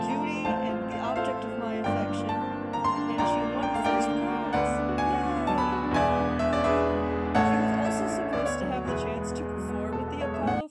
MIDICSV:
0, 0, Header, 1, 2, 480
1, 0, Start_track
1, 0, Tempo, 466563
1, 477, Time_signature, 3, 2, 24, 8
1, 1907, Tempo, 449775
1, 5267, Tempo, 470219
1, 7667, Tempo, 497925
1, 8627, Tempo, 532860
1, 10660, End_track
2, 0, Start_track
2, 0, Title_t, "Grand piano"
2, 0, Program_c, 0, 0
2, 0, Control_c, 0, 64, 127
2, 0, Note_on_c, 0, 29, 64
2, 0, Note_on_c, 0, 41, 71
2, 0, Note_on_c, 0, 53, 54
2, 0, Note_on_c, 0, 57, 59
2, 0, Note_on_c, 0, 58, 50
2, 0, Note_on_c, 0, 60, 64
2, 0, Note_on_c, 0, 65, 54
2, 0, Note_on_c, 0, 69, 80
2, 0, Note_on_c, 0, 72, 76
2, 0, Note_on_c, 0, 77, 100
2, 0, Note_on_c, 0, 79, 95
2, 0, Note_on_c, 0, 81, 91
2, 100, Note_on_c, 0, 82, 94
2, 105, Note_off_c, 0, 81, 0
2, 120, Note_off_c, 0, 57, 0
2, 120, Note_on_c, 0, 57, 58
2, 189, Note_off_c, 0, 53, 0
2, 220, Note_off_c, 0, 65, 0
2, 220, Note_on_c, 0, 65, 64
2, 312, Note_off_c, 0, 57, 0
2, 356, Note_off_c, 0, 60, 0
2, 356, Note_on_c, 0, 60, 55
2, 422, Note_off_c, 0, 65, 0
2, 429, Note_off_c, 0, 29, 0
2, 431, Note_off_c, 0, 41, 0
2, 460, Note_on_c, 0, 81, 99
2, 464, Note_on_c, 0, 33, 69
2, 467, Note_off_c, 0, 72, 0
2, 467, Note_on_c, 0, 72, 81
2, 471, Note_off_c, 0, 77, 0
2, 471, Note_on_c, 0, 77, 74
2, 472, Note_off_c, 0, 82, 0
2, 474, Note_on_c, 0, 45, 74
2, 477, Note_off_c, 0, 60, 0
2, 497, Control_c, 0, 64, 0
2, 500, Note_off_c, 0, 58, 0
2, 502, Note_off_c, 0, 79, 0
2, 506, Note_off_c, 0, 69, 0
2, 590, Note_on_c, 0, 60, 62
2, 639, Control_c, 0, 64, 127
2, 709, Note_on_c, 0, 65, 66
2, 783, Note_off_c, 0, 60, 0
2, 842, Note_on_c, 0, 60, 60
2, 901, Note_off_c, 0, 65, 0
2, 913, Note_off_c, 0, 72, 0
2, 915, Note_off_c, 0, 77, 0
2, 942, Note_off_c, 0, 81, 0
2, 945, Note_on_c, 0, 77, 91
2, 961, Note_on_c, 0, 65, 57
2, 1026, Note_off_c, 0, 60, 0
2, 1067, Note_off_c, 0, 77, 0
2, 1075, Note_on_c, 0, 76, 85
2, 1094, Note_on_c, 0, 64, 50
2, 1147, Note_off_c, 0, 65, 0
2, 1190, Note_on_c, 0, 77, 105
2, 1193, Note_off_c, 0, 76, 0
2, 1198, Note_on_c, 0, 72, 81
2, 1201, Note_on_c, 0, 65, 62
2, 1201, Note_on_c, 0, 69, 82
2, 1203, Note_off_c, 0, 64, 0
2, 1308, Note_on_c, 0, 60, 66
2, 1391, Note_off_c, 0, 65, 0
2, 1436, Note_on_c, 0, 57, 57
2, 1505, Note_off_c, 0, 60, 0
2, 1555, Note_on_c, 0, 60, 57
2, 1627, Note_off_c, 0, 57, 0
2, 1674, Note_on_c, 0, 57, 60
2, 1744, Note_off_c, 0, 60, 0
2, 1788, Note_on_c, 0, 65, 66
2, 1859, Note_off_c, 0, 33, 0
2, 1861, Note_off_c, 0, 57, 0
2, 1864, Note_off_c, 0, 45, 0
2, 1870, Note_off_c, 0, 72, 0
2, 1871, Note_off_c, 0, 69, 0
2, 1894, Note_on_c, 0, 79, 105
2, 1905, Note_on_c, 0, 31, 76
2, 1906, Note_off_c, 0, 65, 0
2, 1906, Note_on_c, 0, 70, 74
2, 1907, Note_off_c, 0, 77, 0
2, 1911, Note_on_c, 0, 43, 78
2, 1914, Note_on_c, 0, 74, 87
2, 1927, Control_c, 0, 64, 0
2, 2024, Note_on_c, 0, 58, 68
2, 2107, Control_c, 0, 64, 127
2, 2145, Note_on_c, 0, 62, 61
2, 2219, Note_off_c, 0, 58, 0
2, 2272, Note_on_c, 0, 58, 64
2, 2339, Note_off_c, 0, 62, 0
2, 2354, Note_off_c, 0, 70, 0
2, 2358, Note_off_c, 0, 74, 0
2, 2370, Note_on_c, 0, 81, 110
2, 2380, Note_on_c, 0, 62, 64
2, 2381, Note_off_c, 0, 79, 0
2, 2461, Note_off_c, 0, 58, 0
2, 2502, Note_on_c, 0, 60, 59
2, 2574, Note_off_c, 0, 62, 0
2, 2611, Note_on_c, 0, 62, 64
2, 2623, Note_off_c, 0, 60, 0
2, 2735, Note_on_c, 0, 58, 62
2, 2806, Note_off_c, 0, 62, 0
2, 2846, Note_on_c, 0, 82, 110
2, 2850, Note_off_c, 0, 81, 0
2, 2865, Note_on_c, 0, 50, 58
2, 2925, Note_off_c, 0, 58, 0
2, 2965, Note_on_c, 0, 84, 116
2, 2969, Note_off_c, 0, 82, 0
2, 2981, Note_on_c, 0, 58, 61
2, 3049, Note_off_c, 0, 50, 0
2, 3087, Note_on_c, 0, 62, 79
2, 3166, Note_off_c, 0, 58, 0
2, 3215, Note_on_c, 0, 58, 67
2, 3280, Note_off_c, 0, 62, 0
2, 3287, Note_off_c, 0, 31, 0
2, 3290, Note_off_c, 0, 43, 0
2, 3325, Note_off_c, 0, 84, 0
2, 3326, Note_on_c, 0, 82, 120
2, 3331, Note_on_c, 0, 34, 79
2, 3333, Note_off_c, 0, 58, 0
2, 3336, Note_on_c, 0, 79, 90
2, 3342, Note_on_c, 0, 74, 94
2, 3343, Note_on_c, 0, 46, 85
2, 3349, Control_c, 0, 64, 0
2, 3463, Note_on_c, 0, 62, 74
2, 3508, Control_c, 0, 64, 127
2, 3576, Note_on_c, 0, 58, 78
2, 3652, Note_off_c, 0, 62, 0
2, 3686, Note_on_c, 0, 62, 75
2, 3769, Note_off_c, 0, 58, 0
2, 3782, Note_off_c, 0, 79, 0
2, 3788, Note_off_c, 0, 74, 0
2, 3798, Note_on_c, 0, 79, 111
2, 3808, Note_on_c, 0, 58, 66
2, 3813, Note_off_c, 0, 82, 0
2, 3883, Note_off_c, 0, 62, 0
2, 3923, Note_on_c, 0, 77, 102
2, 3927, Note_off_c, 0, 79, 0
2, 3936, Note_on_c, 0, 57, 69
2, 4004, Note_off_c, 0, 58, 0
2, 4032, Note_on_c, 0, 79, 127
2, 4045, Note_on_c, 0, 70, 107
2, 4046, Note_on_c, 0, 62, 80
2, 4047, Note_on_c, 0, 74, 95
2, 4049, Note_off_c, 0, 77, 0
2, 4056, Note_off_c, 0, 57, 0
2, 4166, Note_on_c, 0, 58, 83
2, 4244, Note_off_c, 0, 62, 0
2, 4291, Note_on_c, 0, 50, 65
2, 4365, Note_off_c, 0, 58, 0
2, 4418, Note_on_c, 0, 62, 69
2, 4489, Note_off_c, 0, 50, 0
2, 4544, Note_on_c, 0, 58, 82
2, 4613, Note_off_c, 0, 62, 0
2, 4667, Note_on_c, 0, 62, 83
2, 4734, Note_off_c, 0, 70, 0
2, 4735, Note_off_c, 0, 74, 0
2, 4736, Note_off_c, 0, 58, 0
2, 4739, Note_off_c, 0, 34, 0
2, 4745, Note_off_c, 0, 46, 0
2, 4760, Note_on_c, 0, 78, 118
2, 4770, Note_off_c, 0, 79, 0
2, 4770, Note_on_c, 0, 74, 101
2, 4775, Note_on_c, 0, 71, 97
2, 4777, Note_on_c, 0, 38, 97
2, 4785, Note_off_c, 0, 62, 0
2, 4800, Control_c, 0, 64, 0
2, 4906, Note_on_c, 0, 59, 75
2, 4939, Control_c, 0, 64, 127
2, 5021, Note_on_c, 0, 62, 79
2, 5098, Note_off_c, 0, 59, 0
2, 5143, Note_on_c, 0, 66, 83
2, 5218, Note_off_c, 0, 62, 0
2, 5227, Note_off_c, 0, 74, 0
2, 5230, Note_off_c, 0, 71, 0
2, 5245, Note_on_c, 0, 80, 127
2, 5257, Note_off_c, 0, 78, 0
2, 5260, Note_on_c, 0, 62, 77
2, 5338, Note_off_c, 0, 66, 0
2, 5392, Note_on_c, 0, 61, 68
2, 5453, Note_off_c, 0, 62, 0
2, 5503, Note_on_c, 0, 62, 84
2, 5507, Note_off_c, 0, 61, 0
2, 5629, Note_on_c, 0, 59, 80
2, 5694, Note_off_c, 0, 62, 0
2, 5731, Note_off_c, 0, 80, 0
2, 5747, Note_on_c, 0, 81, 123
2, 5763, Note_on_c, 0, 54, 74
2, 5817, Note_off_c, 0, 59, 0
2, 5855, Note_on_c, 0, 83, 127
2, 5864, Note_off_c, 0, 81, 0
2, 5873, Note_on_c, 0, 59, 78
2, 5944, Note_off_c, 0, 54, 0
2, 6001, Note_on_c, 0, 66, 91
2, 6058, Note_off_c, 0, 59, 0
2, 6116, Note_on_c, 0, 62, 85
2, 6176, Note_off_c, 0, 38, 0
2, 6182, Note_off_c, 0, 66, 0
2, 6195, Note_on_c, 0, 40, 102
2, 6216, Note_off_c, 0, 83, 0
2, 6227, Note_off_c, 0, 62, 0
2, 6228, Note_on_c, 0, 80, 127
2, 6233, Note_on_c, 0, 28, 93
2, 6238, Control_c, 0, 64, 0
2, 6245, Note_on_c, 0, 76, 93
2, 6246, Note_on_c, 0, 74, 114
2, 6365, Note_on_c, 0, 59, 82
2, 6415, Control_c, 0, 64, 127
2, 6473, Note_on_c, 0, 62, 79
2, 6546, Note_off_c, 0, 59, 0
2, 6577, Note_on_c, 0, 59, 79
2, 6662, Note_off_c, 0, 62, 0
2, 6672, Note_off_c, 0, 76, 0
2, 6685, Note_off_c, 0, 74, 0
2, 6687, Note_on_c, 0, 76, 127
2, 6701, Note_on_c, 0, 62, 84
2, 6710, Note_off_c, 0, 80, 0
2, 6776, Note_off_c, 0, 59, 0
2, 6819, Note_off_c, 0, 76, 0
2, 6823, Note_on_c, 0, 74, 116
2, 6841, Note_on_c, 0, 61, 65
2, 6899, Note_off_c, 0, 62, 0
2, 6938, Note_on_c, 0, 76, 127
2, 6948, Note_off_c, 0, 74, 0
2, 6948, Note_on_c, 0, 62, 87
2, 6948, Note_on_c, 0, 68, 104
2, 6951, Note_on_c, 0, 71, 104
2, 6957, Note_off_c, 0, 61, 0
2, 7067, Note_on_c, 0, 59, 75
2, 7142, Note_off_c, 0, 62, 0
2, 7186, Note_on_c, 0, 56, 69
2, 7261, Note_off_c, 0, 59, 0
2, 7300, Note_on_c, 0, 59, 73
2, 7380, Note_off_c, 0, 56, 0
2, 7421, Note_on_c, 0, 56, 75
2, 7496, Note_off_c, 0, 59, 0
2, 7552, Note_on_c, 0, 62, 80
2, 7616, Note_off_c, 0, 40, 0
2, 7617, Note_off_c, 0, 56, 0
2, 7627, Note_off_c, 0, 68, 0
2, 7629, Note_off_c, 0, 71, 0
2, 7635, Note_off_c, 0, 28, 0
2, 7660, Note_on_c, 0, 78, 127
2, 7662, Note_on_c, 0, 33, 95
2, 7663, Note_off_c, 0, 76, 0
2, 7671, Note_off_c, 0, 62, 0
2, 7671, Note_on_c, 0, 69, 106
2, 7671, Note_on_c, 0, 73, 107
2, 7673, Note_on_c, 0, 45, 92
2, 7688, Control_c, 0, 64, 0
2, 7783, Note_on_c, 0, 61, 74
2, 7865, Control_c, 0, 64, 127
2, 7901, Note_on_c, 0, 64, 78
2, 7971, Note_off_c, 0, 61, 0
2, 8016, Note_on_c, 0, 61, 72
2, 8091, Note_off_c, 0, 64, 0
2, 8107, Note_off_c, 0, 69, 0
2, 8107, Note_off_c, 0, 73, 0
2, 8135, Note_off_c, 0, 78, 0
2, 8140, Note_on_c, 0, 76, 95
2, 8149, Note_on_c, 0, 73, 75
2, 8151, Note_on_c, 0, 69, 75
2, 8156, Note_on_c, 0, 64, 69
2, 8211, Note_off_c, 0, 61, 0
2, 8259, Note_on_c, 0, 62, 58
2, 8342, Note_off_c, 0, 64, 0
2, 8382, Note_off_c, 0, 62, 0
2, 8386, Note_on_c, 0, 64, 73
2, 8500, Note_on_c, 0, 61, 68
2, 8581, Note_off_c, 0, 64, 0
2, 8596, Note_off_c, 0, 33, 0
2, 8600, Note_off_c, 0, 73, 0
2, 8601, Note_off_c, 0, 69, 0
2, 8602, Note_off_c, 0, 45, 0
2, 8607, Note_on_c, 0, 74, 98
2, 8619, Note_on_c, 0, 38, 81
2, 8626, Note_off_c, 0, 61, 0
2, 8629, Note_off_c, 0, 76, 0
2, 8645, Control_c, 0, 64, 0
2, 8722, Note_on_c, 0, 73, 92
2, 8735, Note_off_c, 0, 74, 0
2, 8738, Note_on_c, 0, 59, 61
2, 8785, Control_c, 0, 64, 127
2, 8868, Note_on_c, 0, 54, 66
2, 8932, Note_off_c, 0, 59, 0
2, 8985, Note_on_c, 0, 66, 59
2, 9059, Note_off_c, 0, 54, 0
2, 9078, Note_on_c, 0, 40, 75
2, 9087, Note_off_c, 0, 38, 0
2, 9095, Note_off_c, 0, 73, 0
2, 9101, Note_on_c, 0, 28, 68
2, 9101, Note_on_c, 0, 71, 93
2, 9105, Note_on_c, 0, 68, 69
2, 9106, Note_on_c, 0, 64, 63
2, 9107, Note_off_c, 0, 66, 0
2, 9121, Control_c, 0, 64, 0
2, 9240, Note_on_c, 0, 59, 60
2, 9278, Control_c, 0, 64, 127
2, 9359, Note_on_c, 0, 56, 64
2, 9432, Note_off_c, 0, 59, 0
2, 9485, Note_on_c, 0, 59, 55
2, 9549, Note_off_c, 0, 56, 0
2, 9606, Note_on_c, 0, 56, 65
2, 9669, Note_off_c, 0, 59, 0
2, 9730, Note_on_c, 0, 54, 49
2, 9787, Note_off_c, 0, 56, 0
2, 9830, Note_on_c, 0, 59, 72
2, 9837, Note_off_c, 0, 54, 0
2, 9949, Note_on_c, 0, 56, 55
2, 10015, Note_off_c, 0, 59, 0
2, 10024, Note_off_c, 0, 64, 0
2, 10024, Note_off_c, 0, 68, 0
2, 10047, Note_on_c, 0, 69, 84
2, 10058, Note_off_c, 0, 71, 0
2, 10059, Note_on_c, 0, 47, 53
2, 10135, Note_off_c, 0, 56, 0
2, 10183, Note_on_c, 0, 59, 56
2, 10252, Note_off_c, 0, 47, 0
2, 10295, Note_off_c, 0, 69, 0
2, 10304, Note_on_c, 0, 73, 77
2, 10316, Note_on_c, 0, 56, 59
2, 10378, Note_off_c, 0, 59, 0
2, 10419, Note_on_c, 0, 76, 76
2, 10426, Note_off_c, 0, 73, 0
2, 10436, Note_on_c, 0, 59, 58
2, 10493, Note_on_c, 0, 45, 73
2, 10498, Note_off_c, 0, 40, 0
2, 10506, Note_off_c, 0, 56, 0
2, 10509, Note_off_c, 0, 28, 0
2, 10539, Note_on_c, 0, 33, 70
2, 10540, Note_on_c, 0, 78, 110
2, 10545, Note_off_c, 0, 76, 0
2, 10553, Note_off_c, 0, 59, 0
2, 10563, Control_c, 0, 64, 0
2, 10660, Note_off_c, 0, 33, 0
2, 10660, Note_off_c, 0, 45, 0
2, 10660, Note_off_c, 0, 78, 0
2, 10660, End_track
0, 0, End_of_file